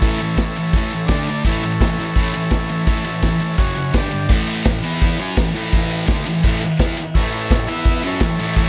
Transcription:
0.00 0.20 A2 medium
0.00 0.20 E3 loud
0.00 1.05 E4 medium
0.00 1.05 A4 medium
0.00 1.07 C#5 medium
0.00 kick loud
0.00 ride medium
0.04 0.20 A3 loud
0.19 0.37 A2 medium
0.19 0.37 E3 medium
0.19 ride medium
0.37 0.55 A2 medium
0.37 0.55 E3 medium
0.37 kick loud
0.37 snare loud
0.37 ride loud
0.56 0.73 A2 medium
0.56 0.73 E3 medium
0.56 ride medium
0.73 0.92 A2 medium
0.73 0.92 E3 medium
0.73 kick loud
0.73 ride medium
0.77 0.93 A3 loud
0.91 1.09 A2 medium
0.91 1.09 E3 medium
0.91 ride medium
1.06 1.44 D4 medium
1.06 1.44 A4 medium
1.06 1.44 D5 medium
1.06 kick loud
1.06 snare loud
1.06 ride loud
1.11 1.27 D3 medium
1.11 1.27 A3 medium
1.11 1.28 D4 medium
1.27 1.44 D3 medium
1.27 1.45 A3 medium
1.27 ride medium
1.45 1.62 A2 medium
1.45 1.62 E3 medium
1.45 1.63 A3 loud
1.45 3.56 E4 medium
1.45 3.57 A4 medium
1.45 kick loud
1.45 ride loud
1.49 3.57 C#5 medium
1.63 1.79 A2 medium
1.63 1.80 E3 medium
1.63 ride medium
1.81 1.97 A2 medium
1.81 1.98 E3 medium
1.81 kick loud
1.81 snare loud
1.81 ride loud
1.98 2.15 A2 medium
1.98 2.15 E3 medium
1.98 ride medium
2.15 2.33 A2 medium
2.15 2.33 E3 medium
2.15 2.34 A3 loud
2.15 kick loud
2.15 ride medium
2.34 2.51 A2 medium
2.34 2.51 E3 medium
2.34 ride medium
2.51 2.69 A2 medium
2.51 2.69 E3 medium
2.51 kick loud
2.51 snare loud
2.51 ride loud
2.69 2.86 A2 medium
2.69 2.86 E3 medium
2.69 ride medium
2.87 3.04 A2 medium
2.87 3.04 E3 loud
2.87 3.05 A3 loud
2.87 kick loud
2.87 ride medium
3.04 3.21 A2 medium
3.04 3.22 E3 medium
3.04 ride medium
3.22 3.39 A2 medium
3.22 3.40 E3 medium
3.22 kick loud
3.22 snare loud
3.22 ride loud
3.40 3.57 A2 medium
3.40 3.58 E3 medium
3.40 ride medium
3.57 3.75 F#2 medium
3.57 3.76 C#3 medium
3.57 3.76 F#3 medium
3.57 3.94 C#4 medium
3.57 3.94 F#4 medium
3.57 3.95 C#5 medium
3.57 kick loud
3.57 ride loud
3.75 3.92 F#2 medium
3.75 3.93 C#3 medium
3.75 ride medium
3.93 4.10 G2 medium
3.93 4.10 D3 medium
3.93 4.12 G3 medium
3.93 4.31 D4 medium
3.93 kick loud
3.93 snare loud
3.93 ride loud
3.97 4.32 G4 medium
3.97 4.32 D5 medium
4.11 4.28 G2 medium
4.11 4.28 D3 medium
4.11 ride medium
4.29 4.64 A2 loud
4.29 4.65 E3 loud
4.29 4.66 A3 loud
4.29 kick loud
4.29 crash loud
4.47 ride medium
4.65 4.80 A2 medium
4.65 4.80 E3 medium
4.65 kick loud
4.65 snare loud
4.65 ride loud
4.83 5.19 E3 medium
4.83 5.19 B3 medium
4.83 5.19 E4 loud
4.83 ride medium
5.01 kick loud
5.01 ride loud
5.19 5.37 F#3 medium
5.19 5.38 C#4 medium
5.19 5.38 F#4 medium
5.19 ride medium
5.37 5.52 A2 medium
5.37 5.52 E3 medium
5.37 kick loud
5.37 snare loud
5.37 ride loud
5.55 6.08 A2 medium
5.55 6.08 E3 loud
5.55 6.07 A3 loud
5.55 ride medium
5.72 kick loud
5.72 ride loud
5.91 ride medium
6.08 6.25 D3 loud
6.08 6.26 A3 loud
6.08 6.26 D4 loud
6.08 kick loud
6.08 snare loud
6.08 ride loud
6.26 6.41 A2 medium
6.26 6.41 E3 medium
6.26 ride medium
6.43 6.61 A2 medium
6.43 6.62 E3 medium
6.43 6.62 A3 loud
6.43 kick loud
6.43 ride loud
6.61 ride medium
6.79 6.96 E3 medium
6.79 6.97 B3 loud
6.79 6.97 E4 medium
6.79 kick loud
6.79 snare loud
6.79 ride loud
6.97 muted distorted electric guitar stroke medium
6.97 ride medium
7.14 7.50 A2 loud
7.14 7.51 E3 loud
7.14 7.51 A3 loud
7.14 7.65 E4 medium
7.14 7.69 A4 medium
7.14 7.68 C#5 medium
7.14 kick loud
7.14 ride loud
7.32 ride medium
7.51 7.65 A2 medium
7.51 7.65 E3 medium
7.51 kick loud
7.51 snare loud
7.51 ride loud
7.66 8.02 E3 medium
7.66 8.03 B3 medium
7.66 8.02 E4 medium
7.66 8.04 E4 medium
7.66 8.04 B4 medium
7.66 8.03 E5 medium
7.66 ride medium
7.85 kick loud
7.85 ride loud
8.03 8.20 F#3 medium
8.03 8.21 C#4 medium
8.03 8.68 E4 medium
8.03 8.21 F#4 loud
8.03 ride medium
8.07 8.68 A4 medium
8.07 8.68 C#5 medium
8.20 8.35 A2 medium
8.20 8.36 E3 medium
8.20 kick loud
8.20 snare loud
8.20 ride loud
8.39 8.68 A2 medium
8.39 8.68 E3 medium
8.39 8.68 A3 loud
8.39 ride medium
8.57 kick loud
8.57 ride loud

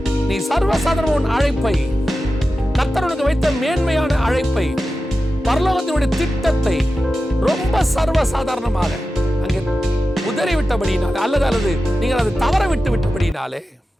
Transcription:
0.00 0.05 C4 medium
0.00 0.05 D#4 medium
0.00 0.06 G4 medium
0.00 0.06 A#4 medium
0.05 0.31 G1 loud
0.05 0.86 C4 medium
0.05 0.86 D#4 medium
0.05 0.87 G4 medium
0.05 0.87 A#4 medium
0.05 closed hi-hat medium
0.39 closed hi-hat medium
0.56 0.69 G1 medium
0.73 0.98 F1 medium
0.73 snare medium
0.73 closed hi-hat medium
1.06 1.32 G1 medium
1.06 1.47 C4 medium
1.06 1.47 D#4 medium
1.06 1.47 G4 medium
1.06 1.47 A4 medium
1.06 closed hi-hat medium
1.40 kick medium
1.40 closed hi-hat medium
1.56 1.70 A#1 medium
1.56 2.51 C4 medium
1.56 2.07 D#4 medium
1.56 2.08 G4 medium
1.56 2.06 C5 medium
1.74 kick medium
1.74 closed hi-hat medium
1.91 2.04 G1 medium
2.07 2.40 D#4 soft
2.07 2.40 C5 medium
2.07 snare loud
2.07 closed hi-hat medium
2.24 2.37 G1 medium
2.41 2.54 F1 medium
2.41 2.57 G4 medium
2.41 2.57 D#5 medium
2.41 kick medium
2.41 closed hi-hat medium
2.58 2.71 G1 medium
2.58 2.74 A#4 medium
2.58 2.90 G5 medium
2.74 3.00 A1 medium
2.74 3.56 C4 medium
2.74 3.56 E4 medium
2.74 3.56 A4 medium
2.74 2.82 A#4 medium
2.74 kick loud
2.74 closed hi-hat medium
2.82 3.60 C5 medium
3.09 closed hi-hat medium
3.26 3.51 A1 medium
3.43 snare medium
3.43 closed hi-hat medium
3.75 4.01 C2 medium
3.75 4.16 C4 medium
3.75 4.17 E4 medium
3.75 4.17 A4 medium
3.75 4.17 C5 medium
3.75 closed hi-hat medium
4.10 4.35 D2 medium
4.10 kick medium
4.10 closed hi-hat medium
4.26 5.21 C4 medium
4.26 5.21 E4 medium
4.26 5.21 A4 medium
4.26 5.22 C5 medium
4.43 4.69 C2 medium
4.43 closed hi-hat medium
4.78 snare loud
4.78 closed hi-hat medium
5.11 5.36 G1 medium
5.11 closed hi-hat medium
5.44 5.70 A1 medium
5.44 6.25 C4 medium
5.44 6.26 E4 medium
5.44 6.26 A4 medium
5.44 6.26 C5 medium
5.44 closed hi-hat medium
5.79 closed hi-hat medium
5.95 6.12 A1 medium
6.12 6.38 G1 medium
6.12 snare medium
6.12 closed hi-hat medium
6.46 6.71 A1 medium
6.46 6.86 C4 medium
6.46 6.86 E4 medium
6.46 6.87 A4 medium
6.46 6.87 C5 medium
6.46 closed hi-hat medium
6.63 closed hi-hat soft
6.80 kick medium
6.80 closed hi-hat medium
6.96 7.09 C2 medium
6.96 7.91 C4 medium
6.96 7.91 E4 medium
6.96 7.91 A4 medium
6.96 7.04 B4 medium
7.04 7.95 C5 medium
7.14 closed hi-hat medium
7.30 7.43 A1 medium
7.48 snare loud
7.48 closed hi-hat medium
7.64 7.76 A1 medium
7.81 7.94 E1 medium
7.81 kick medium
7.81 closed hi-hat medium
7.98 8.10 G1 medium
8.14 8.40 F1 medium
8.14 8.95 D4 medium
8.14 8.95 F4 medium
8.14 8.96 A4 medium
8.14 8.96 C5 medium
8.14 kick loud
8.14 closed hi-hat medium
8.48 closed hi-hat medium
8.65 8.90 F1 medium
8.82 snare loud
8.82 closed hi-hat medium
9.15 9.41 G1 medium
9.15 9.56 D4 medium
9.15 9.56 F4 medium
9.15 9.56 A4 medium
9.15 9.57 C5 medium
9.15 closed hi-hat medium
9.49 9.75 A1 medium
9.49 kick medium
9.49 closed hi-hat medium
9.66 10.61 D4 medium
9.66 10.61 F4 medium
9.66 10.61 A4 medium
9.66 10.61 C5 medium
9.83 10.09 G1 medium
9.83 closed hi-hat medium
10.17 snare loud
10.17 closed hi-hat medium
10.50 10.76 G1 medium
10.50 closed hi-hat medium
10.84 11.10 F1 medium
10.84 11.65 D4 medium
10.84 11.65 F4 medium
10.84 11.65 A4 medium
10.84 11.65 C5 medium
10.84 closed hi-hat medium
11.18 closed hi-hat medium
11.35 11.48 F1 medium
11.52 11.86 F1 medium
11.52 snare loud
11.52 closed hi-hat medium
11.85 12.11 G1 medium
11.85 12.25 D4 medium
11.85 12.26 F4 medium
11.85 12.26 A4 medium
11.85 12.26 C5 medium
11.85 closed hi-hat medium
12.19 12.32 A1 medium
12.19 kick medium
12.19 closed hi-hat medium
12.35 12.49 F1 medium
12.35 13.30 D4 medium
12.35 13.30 F4 medium
12.35 13.30 A4 medium
12.35 13.31 D5 medium
12.53 kick medium
12.53 closed hi-hat medium
12.70 12.82 F1 medium
12.87 13.12 G1 medium
12.87 high tom medium
13.03 mid tom medium
13.20 13.32 G1 medium
13.20 mid tom medium

